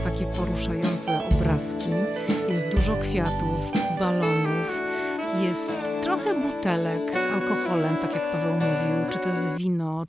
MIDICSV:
0, 0, Header, 1, 7, 480
1, 0, Start_track
1, 0, Key_signature, 2, "major"
1, 0, Tempo, 485437
1, 1299, Time_signature, 3, 2, 24, 8
1, 9473, End_track
2, 0, Start_track
2, 0, Title_t, "Electric slide guitar"
2, 0, Program_c, 0, 29
2, 1064, Note_on_c, 0, 79, 91
2, 1178, Note_off_c, 0, 79, 0
2, 1186, Note_on_c, 0, 76, 101
2, 1882, Note_off_c, 0, 76, 0
2, 1898, Note_on_c, 0, 74, 91
2, 2132, Note_off_c, 0, 74, 0
2, 2137, Note_on_c, 0, 71, 86
2, 2248, Note_off_c, 0, 71, 0
2, 2252, Note_on_c, 0, 69, 88
2, 2473, Note_off_c, 0, 69, 0
2, 2477, Note_on_c, 0, 71, 84
2, 2721, Note_off_c, 0, 71, 0
2, 2732, Note_on_c, 0, 74, 104
2, 2969, Note_off_c, 0, 74, 0
2, 3216, Note_on_c, 0, 81, 90
2, 3684, Note_off_c, 0, 81, 0
2, 3688, Note_on_c, 0, 79, 105
2, 3927, Note_off_c, 0, 79, 0
2, 3927, Note_on_c, 0, 74, 100
2, 4167, Note_off_c, 0, 74, 0
2, 9473, End_track
3, 0, Start_track
3, 0, Title_t, "Harmonium"
3, 0, Program_c, 1, 20
3, 0, Note_on_c, 1, 52, 76
3, 0, Note_on_c, 1, 61, 73
3, 0, Note_on_c, 1, 69, 71
3, 0, Note_on_c, 1, 73, 89
3, 1283, Note_off_c, 1, 73, 0
3, 1286, Note_off_c, 1, 61, 0
3, 1297, Note_on_c, 1, 74, 86
3, 1307, Note_on_c, 1, 62, 75
3, 2699, Note_off_c, 1, 69, 0
3, 2704, Note_off_c, 1, 52, 0
3, 2743, Note_on_c, 1, 71, 74
3, 2747, Note_on_c, 1, 55, 79
3, 4151, Note_off_c, 1, 74, 0
3, 4156, Note_off_c, 1, 62, 0
3, 4168, Note_off_c, 1, 71, 0
3, 4170, Note_off_c, 1, 55, 0
3, 4195, Note_on_c, 1, 81, 88
3, 4198, Note_on_c, 1, 64, 84
3, 4199, Note_on_c, 1, 62, 70
3, 4205, Note_on_c, 1, 69, 73
3, 7037, Note_off_c, 1, 81, 0
3, 7039, Note_off_c, 1, 64, 0
3, 7042, Note_off_c, 1, 69, 0
3, 7053, Note_on_c, 1, 83, 89
3, 7055, Note_on_c, 1, 73, 76
3, 7056, Note_on_c, 1, 66, 82
3, 9473, Note_off_c, 1, 62, 0
3, 9473, Note_off_c, 1, 66, 0
3, 9473, Note_off_c, 1, 73, 0
3, 9473, Note_off_c, 1, 83, 0
3, 9473, End_track
4, 0, Start_track
4, 0, Title_t, "Tenor saxophone"
4, 0, Program_c, 2, 66
4, 4175, Note_on_c, 2, 69, 109
4, 4405, Note_on_c, 2, 67, 97
4, 4420, Note_off_c, 2, 69, 0
4, 4635, Note_on_c, 2, 66, 106
4, 4650, Note_off_c, 2, 67, 0
4, 5118, Note_off_c, 2, 66, 0
4, 5124, Note_on_c, 2, 64, 95
4, 5578, Note_off_c, 2, 64, 0
4, 5615, Note_on_c, 2, 62, 91
4, 6063, Note_off_c, 2, 62, 0
4, 6107, Note_on_c, 2, 62, 81
4, 6550, Note_off_c, 2, 62, 0
4, 7073, Note_on_c, 2, 66, 119
4, 7289, Note_off_c, 2, 66, 0
4, 7326, Note_on_c, 2, 66, 105
4, 7569, Note_on_c, 2, 64, 107
4, 7584, Note_off_c, 2, 66, 0
4, 8043, Note_on_c, 2, 62, 94
4, 8058, Note_off_c, 2, 64, 0
4, 8500, Note_off_c, 2, 62, 0
4, 8506, Note_on_c, 2, 62, 94
4, 8985, Note_on_c, 2, 66, 100
4, 9000, Note_off_c, 2, 62, 0
4, 9460, Note_off_c, 2, 66, 0
4, 9473, End_track
5, 0, Start_track
5, 0, Title_t, "Twelve-string acoustic guitar"
5, 0, Program_c, 3, 25
5, 0, Note_on_c, 3, 45, 72
5, 0, Note_on_c, 3, 52, 78
5, 0, Note_on_c, 3, 57, 72
5, 0, Note_on_c, 3, 61, 88
5, 0, Note_on_c, 3, 64, 87
5, 312, Note_off_c, 3, 52, 0
5, 316, Note_on_c, 3, 52, 68
5, 325, Note_off_c, 3, 61, 0
5, 330, Note_off_c, 3, 57, 0
5, 332, Note_off_c, 3, 45, 0
5, 334, Note_on_c, 3, 57, 74
5, 337, Note_on_c, 3, 61, 74
5, 338, Note_off_c, 3, 64, 0
5, 342, Note_on_c, 3, 64, 76
5, 805, Note_off_c, 3, 52, 0
5, 808, Note_off_c, 3, 57, 0
5, 817, Note_on_c, 3, 52, 68
5, 818, Note_off_c, 3, 61, 0
5, 820, Note_on_c, 3, 57, 67
5, 821, Note_off_c, 3, 64, 0
5, 830, Note_on_c, 3, 61, 77
5, 835, Note_on_c, 3, 64, 75
5, 1281, Note_off_c, 3, 57, 0
5, 1288, Note_off_c, 3, 64, 0
5, 1289, Note_off_c, 3, 52, 0
5, 1293, Note_on_c, 3, 50, 77
5, 1293, Note_on_c, 3, 57, 79
5, 1300, Note_on_c, 3, 64, 81
5, 1301, Note_off_c, 3, 61, 0
5, 1305, Note_on_c, 3, 62, 81
5, 1756, Note_off_c, 3, 50, 0
5, 1767, Note_off_c, 3, 57, 0
5, 1768, Note_on_c, 3, 50, 61
5, 1779, Note_on_c, 3, 57, 63
5, 1780, Note_off_c, 3, 64, 0
5, 1781, Note_off_c, 3, 62, 0
5, 1785, Note_on_c, 3, 62, 72
5, 1796, Note_on_c, 3, 64, 71
5, 2007, Note_off_c, 3, 64, 0
5, 2014, Note_off_c, 3, 50, 0
5, 2019, Note_on_c, 3, 64, 48
5, 2020, Note_off_c, 3, 57, 0
5, 2020, Note_off_c, 3, 62, 0
5, 2031, Note_on_c, 3, 62, 41
5, 2040, Note_on_c, 3, 57, 42
5, 2257, Note_off_c, 3, 57, 0
5, 2260, Note_off_c, 3, 64, 0
5, 2265, Note_on_c, 3, 50, 62
5, 2266, Note_off_c, 3, 62, 0
5, 2269, Note_on_c, 3, 57, 66
5, 2280, Note_on_c, 3, 62, 72
5, 2284, Note_on_c, 3, 64, 68
5, 2481, Note_off_c, 3, 64, 0
5, 2493, Note_on_c, 3, 64, 51
5, 2494, Note_off_c, 3, 62, 0
5, 2503, Note_off_c, 3, 50, 0
5, 2505, Note_off_c, 3, 57, 0
5, 2506, Note_on_c, 3, 62, 47
5, 2515, Note_on_c, 3, 57, 40
5, 2737, Note_off_c, 3, 62, 0
5, 2737, Note_off_c, 3, 64, 0
5, 2737, Note_on_c, 3, 43, 82
5, 2740, Note_off_c, 3, 57, 0
5, 2744, Note_on_c, 3, 59, 85
5, 2747, Note_on_c, 3, 50, 85
5, 2749, Note_on_c, 3, 55, 86
5, 2749, Note_on_c, 3, 62, 81
5, 2757, Note_on_c, 3, 67, 87
5, 3201, Note_off_c, 3, 55, 0
5, 3213, Note_on_c, 3, 55, 61
5, 3214, Note_off_c, 3, 59, 0
5, 3215, Note_off_c, 3, 62, 0
5, 3219, Note_off_c, 3, 43, 0
5, 3224, Note_off_c, 3, 50, 0
5, 3226, Note_off_c, 3, 67, 0
5, 3226, Note_on_c, 3, 59, 68
5, 3227, Note_on_c, 3, 62, 68
5, 3238, Note_on_c, 3, 67, 75
5, 3447, Note_off_c, 3, 67, 0
5, 3452, Note_off_c, 3, 62, 0
5, 3457, Note_off_c, 3, 55, 0
5, 3459, Note_on_c, 3, 67, 50
5, 3464, Note_off_c, 3, 59, 0
5, 3464, Note_on_c, 3, 62, 48
5, 3474, Note_on_c, 3, 59, 44
5, 3483, Note_on_c, 3, 55, 42
5, 3686, Note_off_c, 3, 55, 0
5, 3694, Note_off_c, 3, 59, 0
5, 3698, Note_on_c, 3, 55, 59
5, 3700, Note_off_c, 3, 62, 0
5, 3700, Note_off_c, 3, 67, 0
5, 3706, Note_on_c, 3, 59, 61
5, 3712, Note_on_c, 3, 62, 64
5, 3719, Note_on_c, 3, 67, 70
5, 3940, Note_off_c, 3, 55, 0
5, 3943, Note_off_c, 3, 59, 0
5, 3943, Note_off_c, 3, 67, 0
5, 3947, Note_off_c, 3, 62, 0
5, 3955, Note_on_c, 3, 67, 50
5, 3965, Note_on_c, 3, 62, 47
5, 3972, Note_on_c, 3, 59, 47
5, 3976, Note_on_c, 3, 55, 39
5, 4182, Note_off_c, 3, 55, 0
5, 4184, Note_off_c, 3, 62, 0
5, 4184, Note_on_c, 3, 50, 82
5, 4186, Note_on_c, 3, 52, 82
5, 4188, Note_off_c, 3, 67, 0
5, 4192, Note_off_c, 3, 59, 0
5, 4196, Note_on_c, 3, 57, 75
5, 4196, Note_on_c, 3, 62, 79
5, 4196, Note_on_c, 3, 64, 88
5, 4644, Note_off_c, 3, 52, 0
5, 4649, Note_off_c, 3, 57, 0
5, 4655, Note_on_c, 3, 52, 63
5, 4661, Note_on_c, 3, 57, 61
5, 4662, Note_off_c, 3, 64, 0
5, 4670, Note_off_c, 3, 62, 0
5, 4674, Note_on_c, 3, 62, 68
5, 4674, Note_on_c, 3, 64, 67
5, 4685, Note_off_c, 3, 50, 0
5, 4874, Note_off_c, 3, 64, 0
5, 4886, Note_on_c, 3, 64, 52
5, 4890, Note_off_c, 3, 62, 0
5, 4898, Note_off_c, 3, 52, 0
5, 4901, Note_off_c, 3, 57, 0
5, 4902, Note_on_c, 3, 62, 46
5, 4911, Note_on_c, 3, 57, 38
5, 5133, Note_off_c, 3, 64, 0
5, 5141, Note_off_c, 3, 62, 0
5, 5146, Note_off_c, 3, 57, 0
5, 5150, Note_on_c, 3, 52, 60
5, 5162, Note_on_c, 3, 57, 69
5, 5168, Note_on_c, 3, 62, 66
5, 5175, Note_on_c, 3, 64, 73
5, 5372, Note_off_c, 3, 64, 0
5, 5384, Note_on_c, 3, 64, 49
5, 5385, Note_off_c, 3, 52, 0
5, 5385, Note_off_c, 3, 62, 0
5, 5391, Note_off_c, 3, 57, 0
5, 5397, Note_on_c, 3, 62, 42
5, 5411, Note_on_c, 3, 57, 43
5, 5608, Note_off_c, 3, 57, 0
5, 5613, Note_off_c, 3, 62, 0
5, 5614, Note_on_c, 3, 50, 85
5, 5619, Note_off_c, 3, 64, 0
5, 5620, Note_on_c, 3, 57, 86
5, 5622, Note_on_c, 3, 52, 88
5, 5625, Note_on_c, 3, 62, 87
5, 5630, Note_on_c, 3, 64, 91
5, 6087, Note_off_c, 3, 52, 0
5, 6097, Note_off_c, 3, 50, 0
5, 6099, Note_on_c, 3, 52, 61
5, 6100, Note_off_c, 3, 57, 0
5, 6105, Note_off_c, 3, 64, 0
5, 6114, Note_on_c, 3, 57, 68
5, 6115, Note_off_c, 3, 62, 0
5, 6119, Note_on_c, 3, 62, 66
5, 6125, Note_on_c, 3, 64, 77
5, 6324, Note_off_c, 3, 64, 0
5, 6336, Note_off_c, 3, 62, 0
5, 6336, Note_on_c, 3, 64, 54
5, 6339, Note_off_c, 3, 52, 0
5, 6347, Note_off_c, 3, 57, 0
5, 6348, Note_on_c, 3, 62, 46
5, 6369, Note_on_c, 3, 57, 43
5, 6578, Note_off_c, 3, 57, 0
5, 6578, Note_off_c, 3, 64, 0
5, 6584, Note_off_c, 3, 62, 0
5, 6584, Note_on_c, 3, 52, 63
5, 6590, Note_on_c, 3, 57, 68
5, 6598, Note_on_c, 3, 62, 72
5, 6609, Note_on_c, 3, 64, 74
5, 6797, Note_off_c, 3, 64, 0
5, 6807, Note_off_c, 3, 62, 0
5, 6809, Note_on_c, 3, 64, 57
5, 6819, Note_on_c, 3, 62, 50
5, 6822, Note_off_c, 3, 52, 0
5, 6825, Note_off_c, 3, 57, 0
5, 6835, Note_on_c, 3, 57, 51
5, 7043, Note_on_c, 3, 47, 80
5, 7044, Note_off_c, 3, 62, 0
5, 7047, Note_on_c, 3, 54, 83
5, 7052, Note_off_c, 3, 57, 0
5, 7053, Note_on_c, 3, 59, 84
5, 7054, Note_off_c, 3, 64, 0
5, 7055, Note_on_c, 3, 66, 88
5, 7056, Note_on_c, 3, 62, 87
5, 7061, Note_on_c, 3, 73, 96
5, 7513, Note_off_c, 3, 59, 0
5, 7525, Note_on_c, 3, 59, 67
5, 7530, Note_off_c, 3, 47, 0
5, 7531, Note_off_c, 3, 66, 0
5, 7532, Note_off_c, 3, 54, 0
5, 7533, Note_off_c, 3, 62, 0
5, 7536, Note_off_c, 3, 73, 0
5, 7537, Note_on_c, 3, 62, 66
5, 7542, Note_on_c, 3, 66, 65
5, 7548, Note_on_c, 3, 73, 70
5, 7761, Note_off_c, 3, 73, 0
5, 7762, Note_off_c, 3, 66, 0
5, 7771, Note_off_c, 3, 59, 0
5, 7773, Note_off_c, 3, 62, 0
5, 7773, Note_on_c, 3, 73, 50
5, 7774, Note_on_c, 3, 66, 47
5, 7785, Note_on_c, 3, 62, 49
5, 7790, Note_on_c, 3, 59, 41
5, 8010, Note_off_c, 3, 59, 0
5, 8015, Note_off_c, 3, 73, 0
5, 8016, Note_off_c, 3, 62, 0
5, 8016, Note_off_c, 3, 66, 0
5, 8022, Note_on_c, 3, 59, 62
5, 8027, Note_on_c, 3, 62, 67
5, 8036, Note_on_c, 3, 66, 73
5, 8040, Note_on_c, 3, 73, 67
5, 8493, Note_off_c, 3, 59, 0
5, 8501, Note_on_c, 3, 47, 80
5, 8502, Note_off_c, 3, 66, 0
5, 8503, Note_off_c, 3, 73, 0
5, 8505, Note_on_c, 3, 59, 88
5, 8506, Note_on_c, 3, 54, 82
5, 8507, Note_off_c, 3, 62, 0
5, 8511, Note_on_c, 3, 62, 80
5, 8514, Note_on_c, 3, 66, 82
5, 8515, Note_on_c, 3, 73, 84
5, 8960, Note_off_c, 3, 59, 0
5, 8969, Note_off_c, 3, 66, 0
5, 8972, Note_on_c, 3, 59, 61
5, 8978, Note_off_c, 3, 47, 0
5, 8978, Note_off_c, 3, 62, 0
5, 8981, Note_off_c, 3, 54, 0
5, 8981, Note_on_c, 3, 66, 64
5, 8982, Note_on_c, 3, 62, 63
5, 8985, Note_off_c, 3, 73, 0
5, 8997, Note_on_c, 3, 73, 66
5, 9212, Note_off_c, 3, 73, 0
5, 9214, Note_off_c, 3, 59, 0
5, 9215, Note_off_c, 3, 66, 0
5, 9219, Note_off_c, 3, 62, 0
5, 9224, Note_on_c, 3, 73, 47
5, 9227, Note_on_c, 3, 66, 45
5, 9237, Note_on_c, 3, 62, 45
5, 9243, Note_on_c, 3, 59, 44
5, 9454, Note_off_c, 3, 59, 0
5, 9460, Note_off_c, 3, 73, 0
5, 9461, Note_off_c, 3, 66, 0
5, 9466, Note_off_c, 3, 62, 0
5, 9473, End_track
6, 0, Start_track
6, 0, Title_t, "Fingered electric bass"
6, 0, Program_c, 4, 33
6, 0, Note_on_c, 4, 33, 97
6, 704, Note_off_c, 4, 33, 0
6, 1295, Note_on_c, 4, 38, 98
6, 1509, Note_off_c, 4, 38, 0
6, 2737, Note_on_c, 4, 31, 104
6, 3587, Note_off_c, 4, 31, 0
6, 9473, End_track
7, 0, Start_track
7, 0, Title_t, "Drums"
7, 335, Note_on_c, 9, 42, 70
7, 434, Note_off_c, 9, 42, 0
7, 813, Note_on_c, 9, 42, 63
7, 822, Note_on_c, 9, 38, 85
7, 912, Note_off_c, 9, 42, 0
7, 921, Note_off_c, 9, 38, 0
7, 1292, Note_on_c, 9, 42, 72
7, 1296, Note_on_c, 9, 36, 113
7, 1391, Note_off_c, 9, 42, 0
7, 1395, Note_off_c, 9, 36, 0
7, 1772, Note_on_c, 9, 42, 67
7, 1871, Note_off_c, 9, 42, 0
7, 2250, Note_on_c, 9, 42, 71
7, 2259, Note_on_c, 9, 38, 84
7, 2349, Note_off_c, 9, 42, 0
7, 2358, Note_off_c, 9, 38, 0
7, 2736, Note_on_c, 9, 42, 82
7, 2737, Note_on_c, 9, 36, 119
7, 2834, Note_off_c, 9, 42, 0
7, 2836, Note_off_c, 9, 36, 0
7, 3217, Note_on_c, 9, 42, 70
7, 3316, Note_off_c, 9, 42, 0
7, 3695, Note_on_c, 9, 42, 71
7, 3703, Note_on_c, 9, 38, 87
7, 3793, Note_off_c, 9, 42, 0
7, 3802, Note_off_c, 9, 38, 0
7, 9473, End_track
0, 0, End_of_file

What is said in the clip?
takie poruszające obrazki. Jest dużo kwiatów, balonów, jest trochę butelek z alkoholem, tak jak Paweł mówił, czy to jest wino,